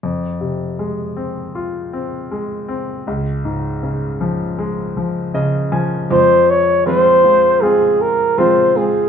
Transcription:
X:1
M:4/4
L:1/8
Q:1/4=79
K:Fm
V:1 name="Flugelhorn"
z8 | z8 | c d c2 A B c A |]
V:2 name="Steel-string acoustic guitar"
z8 | z8 | [F,A,F]2 [F,A,CF] [A,CF]3 [F,A,CF] [A,CF] |]
V:3 name="Grand piano" clef=bass
F,, C, A, C F C A, C | D,, A,, D, F, A, F, [D,e] [F,a] | F,,2 [A,CF]2 [A,CF]2 [A,CF]2 |]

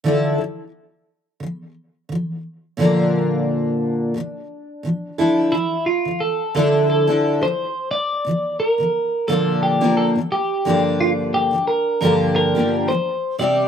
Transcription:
X:1
M:4/4
L:1/16
Q:"Swing 16ths" 1/4=88
K:Dm
V:1 name="Clean electric guitar"
z16 | z16 | E2 F2 A2 A2 A3 c3 d2- | d2 B4 A2 G2 A2 G3 z |
F2 G2 B2 B2 B3 c3 d2 |]
V:2 name="Steel-string acoustic guitar" clef=bass
[D,F,DEA]2 [D,F,]2 z4 [D,F,]2 z2 [D,F,]2 z2 | [B,,D,F,B,DB]8 [B,,D,F,]2 z2 [B,,D,F,]2 [D,F,DEA]2 | [D,F,]2 z [D,F,]2 z [D,F,DEA]3 [D,F,DEA]2 [D,F,]2 z3 | [B,,D,F,]2 z [B,,D,F,]2 z [B,,D,F,B,D]3 [B,,D,F,B,DB]2 [B,,D,F,]2 z [G,,D,F,B,DG]2- |
[G,,D,F,B,DG]3 [G,,D,F,]2 z [G,,D,F,B,DG]3 [G,,D,F,B,DG]2 [G,,D,F,]2 z [C,G,CDG]2 |]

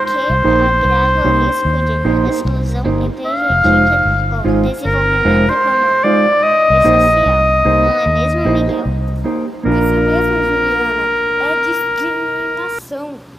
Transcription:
X:1
M:4/4
L:1/16
Q:"Swing 16ths" 1/4=75
K:Bbmix
V:1 name="Oboe"
c12 z4 | f6 z2 B3 c3 d2 | e12 z4 | B16 |]
V:2 name="Clean electric guitar"
z2 [B,EGc] z3 [B,EGc] z3 [B,EGc] [B,EGc] z2 [B,EGc] z | z2 [A,EFc] z3 [A,EFc] z3 [A,EFc] z3 [A,EFc] z | z2 [B,EGc] z3 [B,EGc] z3 [B,EGc] [B,EGc] z2 [B,EGc] z | [B,DFB]16 |]
V:3 name="Fingered electric bass" clef=bass
z C,, B,,,2 C,,2 C,, z E,,2 B,,, z C,,2 G,,, z | z F,,, F,,,2 G,,,2 A,,, z G,,,2 F,,, z4 z | z C,, B,,,2 C,,2 C,, z E,,2 B,,, z C,,2 z2 | B,,,16 |]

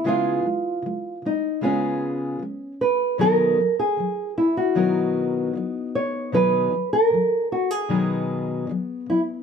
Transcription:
X:1
M:4/4
L:1/16
Q:1/4=76
K:B
V:1 name="Nylon-string guitar"
^E6 D2 C6 B2 | A3 G3 E F6- F c2 | B3 A3 F G6- G E2 |]
V:2 name="Steel-string acoustic guitar" clef=bass
[C,G,B,^EG]2 [C,G,]2 [C,G,]2 [C,G,]2 [C,G,B,EG]4 [C,G,]2 z2 | [B,,D,F,B,DA]2 [B,,D,F,]2 [B,,D,F,]2 z2 [B,,D,F,B,DA]4 [B,,D,F,]2 z2 | [B,,D,F,B,DG]2 [B,,D,F,]2 [B,,D,F,]2 z2 [B,,D,F,B,DG]4 [B,,D,F,]2 [B,,F,]2 |]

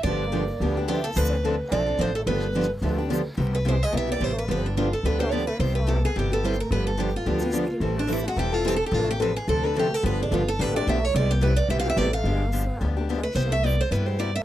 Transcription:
X:1
M:4/4
L:1/8
Q:"Swing" 1/4=216
K:C
V:1 name="Steel-string acoustic guitar"
d6 G A | B4 d2 c A | B3 z4 z | z B c _e =e d c B |
B D F A B c d B | c B A _A G =A c _B | B A G F4- F | z D E ^F G =F (3G A G |
F G B _A =A B G A | B D F A B d e _d | d G B d (3e f e d f- | f4 z3 B |
c e d c B c d e |]
V:2 name="Steel-string acoustic guitar"
[D,F,B,DG] z [D,F,B,DG] z [D,F,B,DG] [B,DG] [D,F,B,DG] z | [D,F,CDA] z [D,F,CDA] z [D,F,CDA] [CDA] [D,F,CDA] z | [D,F,B,DG] z [D,F,B,DG] z [D,F,B,DG] [B,DG] [D,F,B,DG] z | [C,G,B,EG] z [C,G,B,EG] z [C,G,B,EG] [B,EG] [C,G,B,EG] z |
[D,F,B,DG] z [D,F,B,DG] z [D,F,B,DG] [B,DG] [D,F,B,DG] z | [C,G,B,EG] z [C,G,B,EG] z [C,G,B,EG] [B,EG] [C,G,B,EG] z | [D,F,B,DG] z [D,F,B,DG] z [D,F,B,DG] [B,DG] [D,F,B,DG] z | [E,G,CEA] z [E,G,CEA] z [E,G,CEA] [CEA] [E,G,CEA] z |
[C,F,CDA] z [C,F,CDA] z [C,F,CDA] [CDA] [C,F,CDA] z | [D,F,B,DG] z [D,F,B,DG] z [D,F,B,DG] [B,DG] [D,F,B,DG] z | [C,G,B,EG] z [C,G,B,EG] z [C,G,B,EG] [B,EG] [C,G,B,EG] z | [D,F,B,DG] z [D,F,B,DG] z [D,F,B,DG] [B,DG] [D,F,B,DG] z |
[C,G,B,EG] z [C,G,B,EG] z [C,G,B,EG] [B,EG] [C,G,B,EG] z |]
V:3 name="Steel-string acoustic guitar"
[D,F,B,DG] z [D,F,B,DG] z [D,F,B,DG] z [D,F,B,DG] z | [D,F,CDA] z [D,F,CDA] z [D,F,CDA] z [D,F,CDA] z | [D,F,B,DG] z [D,F,B,DG] z [D,F,B,DG] z [D,F,B,DG] z | [C,G,B,EG] z [C,G,B,EG] z [C,G,B,EG] z [C,G,B,EG] z |
[D,F,B,DG] z [D,F,B,DG] z [D,F,B,DG] z [D,F,B,DG] z | [C,G,B,EG] z [C,G,B,EG] z [C,G,B,EG] z [C,G,B,EG] z | [D,F,B,DG] z [D,F,B,DG] z [D,F,B,DG] z [D,F,B,DG] z | [E,G,CEA] z [E,G,CEA] z [E,G,CEA] z [E,G,CEA] z |
[C,F,CDA] z [C,F,CDA] z [C,F,CDA] z [C,F,CDA] z | [D,F,B,DG] z [D,F,B,DG] z [D,F,B,DG] z [D,F,B,DG] z | [C,G,B,EG] z [C,G,B,EG] z [C,G,B,EG] z [C,G,B,EG] z | z8 |
z8 |]
V:4 name="Upright bass" clef=bass
G,,,4 D,,4 | D,,4 B,,,2 A,,,2 | G,,,4 D,,4 | C,,4 B,,,2 A,,,2 |
G,,,4 D,,4 | C,,4 G,,,4 | G,,,4 D,,4 | A,,,4 E,,,4 |
A,,,4 D,,4 | G,,,2 G,,,2 A,,,2 B,,,2 | C,,4 B,,,2 A,,,2 | G,,,4 D,,4 |
C,,4 G,,4 |]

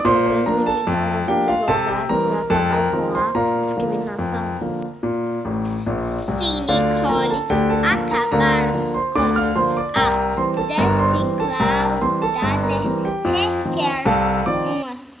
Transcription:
X:1
M:2/4
L:1/16
Q:1/4=73
K:Bb
V:1 name="Grand piano"
[cc'] [cc'] [Bb] [Aa]3 [Gg] [Ff] | [Aa] [Gg] [Bb]2 [Aa] [Bb]2 [cc'] | [Bfb]8- | [Bfb]6 z2 |
[Fdf]2 [Bb] [Aa] [Gg] [Aa]2 [Bb] | [Bfb]3 [cc'] [dd'] [ff'] [cc'] [dd'] | [Bgb]2 [cc'] [Aa] [Bb] [cc']2 [Aa] | [Bgb]2 [cc'] [Aa]2 [Bb]2 [Gg] |
z4 [Afa]2 [dd']2 |]
V:2 name="Grand piano" clef=bass
B,,2 [F,B,D]2 F,,2 [F,B,D]2 | C,2 [=E,G,C]2 F,,2 [_E,F,C]2 | B,,2 [D,F,B,]2 F,,2 [D,F,B,]2 | B,,2 [A,,,A,,]2 [B,,,B,,]2 [C,,C,]2 |
[D,,D,]2 [D,F,B,]2 [D,,D,]2 [D,F,B,]2 | [D,,D,]2 [D,F,B,]2 [D,,D,]2 [D,F,B,]2 | [C,,C,]2 [=E,G,C]2 [G,,,G,,]2 [E,G,C]2 | [C,,C,]2 [=E,G,C]2 [G,,,G,,]2 [E,G,C]2 |
[F,,F,]2 [E,F,C]2 [C,,C,]2 [E,F,C]2 |]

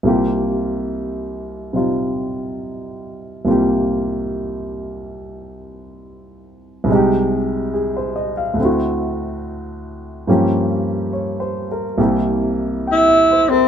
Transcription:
X:1
M:4/4
L:1/16
Q:"Swing" 1/4=70
K:Cphr
V:1 name="Grand piano"
z16 | z16 | z4 A c e f z8 | z4 (3d2 c2 B2- B z3 g =e c B |]
V:2 name="Grand piano"
[C,,C,B,FG]8 [C,G,EF]8 | [C,,C,B,FG]16 | [C,,C,A,EG]8 [=D,,=D,C=E^F]8 | [G,,F,B,DG]8 [C,,C,B,=EG]8 |]
V:3 name="Tenor saxophone"
z16 | z16 | z16 | z12 =E2 C2 |]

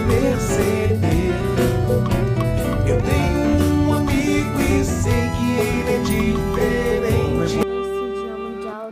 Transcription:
X:1
M:4/4
L:1/8
Q:"Swing" 1/4=218
K:C
V:1 name="Alto saxophone"
G B A G3 z2 | z F G F2 D2 F | G E2 D2 F G F- | F D3 z3 G |
A F G z4 z | G8- | G8 |]
V:2 name="Hollow-body jazz guitar"
z3 [G,_DE] z3 [=D,CFA] | z3 [F,B,E] z3 [G,_DE] | z3 [F,B,E] z3 [D,A,CF] | z [D,A,CF] z4 [F,B,E] z |
z3 [F,B,E] z4 | [E,B,D]8- | [E,B,D]8 |]
V:3 name="Trombone" clef=bass
G, B, A, G,3 z2 | z F, G, F,2 D,2 F, | G, E,2 D,2 F, G, F,- | F, D,3 z3 G, |
A, F, G, z4 z | G,8- | G,8 |]
V:4 name="Upright bass" clef=bass
G,, z B,,2 A,,2 G,,2 | D,,2 D,,2 G,,,2 B,,,2 | A,,,2 E,,, z G,,,2 B,,,2 | D,,2 F,,2 G,,2 B,,2 |
A,,2 F,,2 G,,2 A,,2 | C,,8- | C,,8 |]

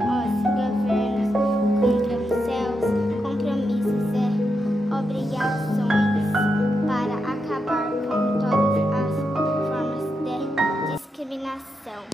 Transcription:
X:1
M:3/4
L:1/16
Q:1/4=67
K:G#m
V:1 name="Felt piano"
g2 f2 e2 c2 B2 A2 | A4 G6 [=g=g']2 | [gg']2 [ff']6 [ee']2 [dd']2 | [cc']4 [dd']6 [aa']2 |]
V:2 name="Felt piano" clef=bass
E,, G, C G, C,, G, C G, D,, =G, A, G, | G,, G, B, G, D, G, B, G, D, C, D, G, | G,, D, G, B, D G D G D B, G, D, | G,, D, =G, C D =G D G D C G, D, |]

